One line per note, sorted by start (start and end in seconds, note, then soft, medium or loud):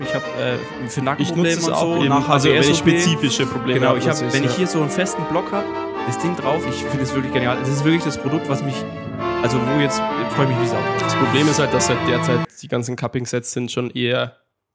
0.02 0.10 C2 medium
0.02 0.10 C4 medium
0.02 0.10 D#4 medium
0.02 0.11 G4 medium
0.02 0.48 A#4 medium
0.02 0.24 D#5 medium
0.24 0.32 C2 medium
0.24 0.33 C4 soft
0.24 0.33 D#4 soft
0.24 0.32 G4 soft
0.24 0.36 C5 medium
0.36 0.41 D5 medium
0.47 0.55 D2 medium
0.47 0.57 A3 soft
0.47 0.56 D4 soft
0.47 0.56 F#4 soft
0.47 0.95 A4 medium
0.47 0.71 C5 medium
0.70 0.79 D2 medium
0.70 0.80 A3 soft
0.70 0.80 D4 soft
0.70 0.79 F#4 soft
0.70 0.75 A#4 medium
0.84 0.88 A4 medium
0.94 1.62 G2 medium
0.94 1.03 G2 soft
0.94 1.04 A#3 soft
0.94 1.04 D4 soft
0.94 1.42 G4 medium
0.94 1.04 G4 soft
0.94 1.64 A#4 soft
1.19 1.27 G2 soft
1.19 1.28 A#3 soft
1.19 1.29 D4 soft
1.19 1.27 G4 soft
1.42 1.50 G2 soft
1.42 1.65 A#3 soft
1.42 1.51 G4 soft
1.65 1.73 G2 soft
1.65 1.74 C4 soft
1.65 1.74 G4 soft
1.88 2.11 A#1 medium
1.88 2.14 A#3 medium
1.88 2.11 A#3 medium
1.88 1.95 A#4 medium
2.11 2.20 D2 medium
2.11 2.35 D4 medium
2.11 2.34 D4 medium
2.11 2.35 D4 medium
2.11 2.21 D4 medium
2.11 2.37 D4 medium
2.34 2.57 F2 medium
2.34 2.57 F4 medium
2.34 2.58 F4 medium
2.34 2.42 F4 medium
2.34 2.58 F4 medium
2.34 2.57 F4 medium
2.34 2.60 F4 medium
2.34 2.58 F4 medium
2.34 2.82 A#4 medium
2.56 2.65 D2 medium
2.56 2.66 D4 medium
2.56 2.64 D4 medium
2.56 2.80 D4 medium
2.56 2.79 D4 medium
2.56 2.66 D4 medium
2.56 2.80 D4 medium
2.56 2.81 D4 medium
2.79 3.02 F#1 medium
2.79 2.90 F#3 medium
2.79 3.03 F#3 medium
2.79 2.87 F#4 medium
2.79 3.03 F#4 medium
2.79 3.06 F#4 medium
2.79 3.27 A4 medium
3.02 3.10 A1 medium
3.02 3.25 A3 medium
3.02 3.13 A3 medium
3.02 3.25 A3 medium
3.02 3.26 A3 medium
3.02 3.27 A4 medium
3.24 3.29 A#1 medium
3.24 3.37 A#3 medium
3.24 3.30 A#3 medium
3.24 3.37 A#3 medium
3.24 3.31 A#3 medium
3.24 3.37 A#3 medium
3.24 3.36 A#4 medium
3.24 3.71 A#4 medium
3.35 3.70 C2 medium
3.35 3.70 C4 medium
3.35 3.71 C4 medium
3.70 4.58 C2 medium
3.70 4.58 A#3 medium
3.70 4.58 D#4 medium
3.70 3.79 D#4 medium
3.70 4.58 A#4 medium
3.70 4.61 C5 medium
3.70 4.58 D#5 medium
3.70 4.66 D#5 medium
3.70 5.48 G5 medium
3.70 5.04 G5 medium
3.94 4.01 G4 medium
4.17 4.39 A#4 medium
4.39 4.62 G4 medium
4.60 5.08 B1 medium
4.60 5.03 G3 medium
4.60 4.85 D4 medium
4.60 5.03 F4 medium
4.60 5.09 G4 medium
4.60 5.04 D5 medium
4.60 5.05 F5 medium
4.64 5.10 F5 medium
4.84 5.06 D#4 medium
5.05 5.52 C2 medium
5.05 5.48 A#3 medium
5.05 5.48 D#4 medium
5.05 5.18 F4 medium
5.05 5.54 A4 medium
5.05 5.49 A#4 medium
5.05 5.49 D#5 medium
5.05 5.52 D#5 medium
5.05 5.31 A#5 medium
5.18 5.51 G4 medium
5.50 5.92 G1 medium
5.50 5.93 A#3 medium
5.50 5.93 E4 medium
5.50 5.73 E4 medium
5.50 5.97 G4 medium
5.50 5.60 A#4 medium
5.50 5.60 E5 medium
5.50 5.62 E5 medium
5.50 5.61 G5 medium
5.50 5.57 A#5 medium
5.73 5.82 E4 medium
5.73 5.83 A#4 medium
5.73 5.83 E5 medium
5.73 5.85 E5 medium
5.73 5.82 G5 medium
5.73 5.79 A#5 soft
5.95 6.37 G1 medium
5.95 7.73 A3 medium
5.95 6.41 C#4 medium
5.95 6.43 E4 medium
5.95 6.41 G4 loud
5.95 6.05 A4 medium
5.95 6.07 C#5 medium
5.95 6.05 C#5 medium
5.95 6.02 A5 medium
5.95 6.05 A5 medium
6.18 6.28 A4 medium
6.18 6.29 C#5 medium
6.18 6.28 C#5 medium
6.18 6.26 A5 medium
6.41 6.82 F1 medium
6.41 8.23 D4 medium
6.41 6.89 F4 medium
6.41 6.85 A4 loud
6.41 6.50 A4 medium
6.41 6.49 D5 medium
6.41 6.52 D5 medium
6.41 6.49 A5 medium
6.41 6.48 A5 medium
6.63 6.73 A4 medium
6.63 6.71 D5 medium
6.63 6.73 D5 medium
6.63 6.71 A5 medium
6.63 6.70 A5 medium
6.85 7.27 F1 medium
6.85 7.31 D4 loud
6.85 6.95 A4 medium
6.85 7.32 A4 medium
6.85 6.96 D5 medium
6.85 6.94 D5 medium
6.85 6.93 A5 medium
7.08 7.18 A4 medium
7.08 7.16 D5 medium
7.08 7.19 D5 medium
7.08 7.16 A5 medium
7.08 7.15 A5 medium
7.31 7.74 F#1 medium
7.31 7.66 C4 medium
7.31 7.75 A4 medium
7.31 7.80 C5 medium
7.31 7.75 D5 medium
7.31 7.42 D5 medium
7.31 7.74 A5 medium
7.31 7.37 A5 medium
7.54 7.66 D5 medium
7.54 7.60 A5 soft
7.67 7.72 D4 medium
7.76 8.24 G1 medium
7.76 8.25 A#3 medium
7.76 8.13 C4 medium
7.76 8.27 A#4 medium
7.76 8.24 A#4 medium
7.76 7.88 D5 medium
7.76 8.23 D5 medium
7.76 8.24 G5 medium
7.76 7.83 A#5 medium
8.00 8.11 D5 medium
8.00 8.06 A#5 medium
8.15 8.19 A#3 medium
8.24 8.71 A1 medium
8.24 8.69 A2 medium
8.24 8.71 F3 medium
8.24 8.72 A3 medium
8.24 8.71 D4 medium
8.24 8.71 A4 medium
8.24 8.68 A4 medium
8.24 8.71 D5 medium
8.24 8.35 D5 medium
8.24 8.71 F5 medium
8.24 8.32 F5 medium
8.49 8.59 D5 soft
8.49 8.55 F5 soft
8.71 8.80 A1 medium
8.71 8.80 A2 soft
8.71 8.95 E3 medium
8.71 8.96 C#4 soft
8.71 8.83 A4 medium
8.71 8.80 A4 soft
8.71 8.83 C#5 medium
8.71 8.99 C#5 medium
8.71 8.78 E5 soft
8.71 8.99 E5 medium
8.81 8.88 A2 soft
8.90 8.95 A2 soft
8.95 9.03 A2 soft
8.95 9.06 C#5 soft
8.95 9.18 E5 medium
8.95 9.02 E5 soft
9.04 9.11 A2 medium
9.12 9.19 A2 medium
9.18 9.63 D2 medium
9.18 9.28 F3 medium
9.18 9.42 F3 medium
9.18 9.41 A3 medium
9.18 9.41 F4 medium
9.18 9.67 D5 medium
9.18 9.63 D5 medium
9.18 9.63 F5 medium
9.18 9.62 A5 medium
9.18 9.63 A5 medium
9.42 9.66 A3 medium
9.42 9.67 A3 medium
9.42 9.64 C4 medium
9.42 9.66 A4 medium
9.64 10.11 C2 medium
9.64 9.89 C4 medium
9.64 9.88 E4 medium
9.64 9.74 C5 medium
9.64 11.01 E5 medium
9.64 10.11 E5 medium
9.64 10.09 A5 medium
9.64 10.13 A5 medium
9.88 10.10 A3 medium
9.88 9.96 A3 medium
9.88 10.10 C4 medium
9.88 10.10 A4 medium
10.10 10.99 A#1 medium
10.10 10.33 D3 medium
10.10 10.20 G3 medium
10.10 10.18 D4 medium
10.10 10.55 D5 medium
10.10 11.03 D5 medium
10.10 10.56 A#5 medium
10.10 11.01 A#5 medium
10.32 10.56 E3 medium
10.32 10.45 E3 medium
10.32 10.44 G3 medium
10.32 10.40 E4 medium
10.54 10.67 F3 medium
10.54 10.62 F3 medium
10.54 10.61 A3 medium
10.54 10.66 F4 medium
10.54 11.00 D5 medium
10.54 11.02 G5 medium
10.66 11.00 G3 medium
10.66 11.01 G3 medium
10.66 11.02 A#3 medium
10.66 11.00 G4 loud
11.00 11.47 A1 medium
11.00 11.23 E3 loud
11.00 11.23 E3 medium
11.00 11.26 A3 loud
11.00 11.23 E4 loud
11.00 11.47 C#5 medium
11.00 11.46 C#5 medium
11.00 11.45 A5 medium
11.00 11.46 A5 medium
11.23 11.31 G3 medium
11.23 11.47 G3 medium
11.23 11.47 A#3 loud
11.23 11.31 G4 loud
11.46 11.93 F1 medium
11.46 11.69 A3 medium
11.46 11.70 A3 medium
11.46 11.58 D4 medium
11.46 11.54 A4 loud
11.46 11.96 D5 medium
11.46 11.94 D5 medium
11.46 11.92 A5 medium
11.46 11.93 A5 medium
11.68 11.81 G3 medium
11.68 11.76 A#3 medium
11.68 11.81 G4 medium
11.80 11.93 F3 medium
11.80 11.87 A3 medium
11.80 11.93 F4 loud
11.92 12.39 A1 medium
11.92 12.39 E3 medium
11.92 12.41 E3 medium
11.92 12.39 A3 medium
11.92 12.40 E4 loud
11.92 12.45 E5 medium
11.92 12.45 A5 medium
11.92 12.45 C#6 medium
12.40 12.45 F1 medium